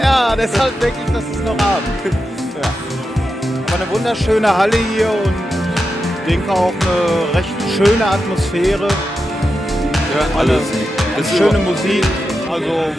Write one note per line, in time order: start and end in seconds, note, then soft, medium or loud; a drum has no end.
0.03 0.13 D2 loud
0.03 2.10 D3 medium
0.03 0.92 D4 medium
0.03 2.10 D4 medium
0.03 0.92 F4 medium
0.03 2.10 F4 medium
0.03 2.10 A4 medium
0.03 0.92 A4 medium
0.03 0.92 F5 medium
0.03 kick loud
0.03 closed hi-hat medium
0.16 closed hi-hat soft
0.29 0.39 D1 medium
0.29 closed hi-hat medium
0.42 closed hi-hat medium
0.55 0.65 D2 medium
0.55 kick loud
0.55 clap loud
0.55 closed hi-hat medium
0.68 closed hi-hat soft
0.82 0.91 D1 medium
0.82 clap medium
0.82 closed hi-hat medium
0.94 2.09 D4 medium
0.94 2.09 F4 medium
0.94 2.09 A4 medium
0.94 2.09 F5 loud
0.94 closed hi-hat medium
1.08 1.17 D2 medium
1.08 kick loud
1.08 closed hi-hat medium
1.21 closed hi-hat soft
1.34 1.53 D1 loud
1.34 closed hi-hat medium
1.47 closed hi-hat medium
1.60 1.69 D2 loud
1.60 kick loud
1.60 clap loud
1.60 closed hi-hat medium
1.73 closed hi-hat soft
1.86 1.96 D1 medium
1.86 closed hi-hat medium
1.99 closed hi-hat medium
2.12 2.22 C2 medium
2.12 3.00 C4 medium
2.12 6.26 C4 medium
2.12 3.00 E4 medium
2.12 4.19 E4 medium
2.12 3.00 G4 medium
2.12 4.19 G4 medium
2.12 3.00 E5 medium
2.12 kick loud
2.12 closed hi-hat medium
2.38 2.48 C3 medium
2.38 open hi-hat loud
2.51 closed hi-hat medium
2.64 2.74 C2 medium
2.64 kick loud
2.64 clap loud
2.64 closed hi-hat medium
2.90 3.00 C3 medium
2.90 open hi-hat loud
3.03 4.18 C4 medium
3.03 4.18 E4 medium
3.03 4.18 G4 medium
3.03 4.18 E5 loud
3.03 closed hi-hat medium
3.16 3.26 C2 medium
3.16 kick loud
3.16 closed hi-hat medium
3.29 closed hi-hat soft
3.42 3.62 C3 loud
3.42 open hi-hat loud
3.56 closed hi-hat medium
3.69 3.78 C2 medium
3.69 kick loud
3.69 clap loud
3.69 closed hi-hat medium
3.82 closed hi-hat soft
3.95 4.04 C3 medium
3.95 open hi-hat loud
4.08 closed hi-hat medium
4.21 4.30 F1 loud
4.21 6.28 F3 medium
4.21 5.09 C4 medium
4.21 10.43 D4 medium
4.21 5.09 F4 medium
4.21 5.09 A4 medium
4.21 10.43 A4 medium
4.21 5.09 D5 medium
4.21 kick loud
4.21 closed hi-hat medium
4.47 4.56 F2 medium
4.47 open hi-hat medium
4.60 closed hi-hat medium
4.73 4.83 F1 medium
4.73 kick loud
4.73 clap loud
4.73 closed hi-hat medium
4.99 5.09 F2 medium
4.99 open hi-hat loud
5.12 6.26 C4 medium
5.12 6.26 F4 medium
5.12 6.26 A4 medium
5.12 6.26 D5 loud
5.12 closed hi-hat medium
5.25 5.35 F1 medium
5.25 kick loud
5.25 closed hi-hat medium
5.38 closed hi-hat soft
5.51 5.70 F2 loud
5.51 open hi-hat loud
5.64 closed hi-hat medium
5.77 5.87 F1 medium
5.77 kick loud
5.77 clap loud
5.77 closed hi-hat medium
5.90 closed hi-hat soft
6.03 6.13 F2 medium
6.03 open hi-hat loud
6.16 closed hi-hat medium
6.29 6.39 G1 loud
6.29 8.36 G3 medium
6.29 7.18 B3 medium
6.29 7.18 G4 medium
6.29 7.18 A4 medium
6.29 8.36 B4 medium
6.29 7.18 D5 medium
6.29 kick loud
6.29 closed hi-hat medium
6.56 6.65 G2 medium
6.56 open hi-hat medium
6.69 closed hi-hat soft
6.82 6.91 G1 medium
6.82 kick loud
6.82 clap loud
6.82 closed hi-hat medium
7.08 7.17 G2 medium
7.08 open hi-hat loud
7.21 8.35 B3 medium
7.21 8.35 G4 medium
7.21 8.35 A4 medium
7.21 8.35 D5 loud
7.21 closed hi-hat medium
7.34 7.43 G1 medium
7.34 kick loud
7.34 closed hi-hat medium
7.47 closed hi-hat soft
7.60 7.79 G2 loud
7.60 open hi-hat loud
7.73 closed hi-hat soft
7.86 7.96 G1 medium
7.86 kick loud
7.86 clap loud
7.86 closed hi-hat medium
7.99 closed hi-hat soft
8.12 8.22 G2 medium
8.12 open hi-hat loud
8.25 closed hi-hat medium
8.38 8.48 D2 loud
8.38 10.45 D3 medium
8.38 9.26 D4 medium
8.38 9.26 F4 medium
8.38 10.45 F4 medium
8.38 9.26 A4 medium
8.38 9.26 F5 medium
8.38 kick loud
8.38 closed hi-hat medium
8.64 8.74 D1 medium
8.64 open hi-hat loud
8.77 closed hi-hat soft
8.90 9.00 D2 medium
8.90 kick loud
8.90 clap loud
8.90 closed hi-hat medium
9.16 9.26 D1 medium
9.16 open hi-hat loud
9.29 10.05 D4 loud
9.29 10.05 F4 medium
9.29 10.05 A4 medium
9.29 10.05 F5 loud
9.29 closed hi-hat soft
9.42 9.62 D2 medium
9.42 kick loud
9.42 closed hi-hat medium
9.56 closed hi-hat soft
9.69 9.88 D1 loud
9.69 open hi-hat loud
9.82 closed hi-hat medium
9.95 10.04 D2 loud
9.95 10.19 A4 medium
9.95 kick loud
9.95 clap loud
9.95 closed hi-hat medium
10.08 10.44 D4 medium
10.08 10.44 F4 medium
10.08 10.44 A4 medium
10.08 10.44 F5 loud
10.08 closed hi-hat soft
10.21 10.40 D1 loud
10.21 10.45 B4 loud
10.21 open hi-hat loud
10.34 closed hi-hat soft
10.47 10.56 A1 loud
10.47 11.35 A3 medium
10.47 11.35 C4 medium
10.47 12.48 C4 medium
10.47 11.35 E4 medium
10.47 12.48 E4 medium
10.47 12.48 A4 medium
10.47 11.35 C5 medium
10.47 11.21 C5 loud
10.47 kick loud
10.47 closed hi-hat medium
10.47 crash loud
10.60 closed hi-hat soft
10.73 10.83 A2 medium
10.73 open hi-hat loud
10.86 closed hi-hat medium
10.99 11.09 A1 medium
10.99 kick loud
10.99 clap loud
10.99 closed hi-hat medium
11.12 closed hi-hat soft
11.25 11.35 A2 medium
11.25 11.49 E5 loud
11.25 open hi-hat loud
11.38 12.48 A3 loud
11.38 12.48 C4 medium
11.38 12.48 E4 medium
11.38 12.48 C5 loud
11.38 closed hi-hat medium
11.51 11.61 A1 medium
11.51 11.76 D5 loud
11.51 kick loud
11.51 closed hi-hat medium
11.77 11.96 A2 loud
11.77 12.03 C5 loud
11.77 open hi-hat loud
11.90 closed hi-hat medium
12.03 12.13 A1 medium
12.03 12.30 E5 loud
12.03 kick loud
12.03 clap loud
12.03 closed hi-hat medium
12.16 closed hi-hat soft
12.29 12.39 A2 medium
12.29 12.48 D5 loud
12.29 open hi-hat loud
12.42 closed hi-hat medium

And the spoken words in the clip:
Ja, deshalb denke ich, das ist noch Abend. Ja. Aber eine wunderschöne Halle hier und ich denke auch eine recht schöne Atmosphäre, Ja, eine, alles. eine Das ist schöne Musik. Also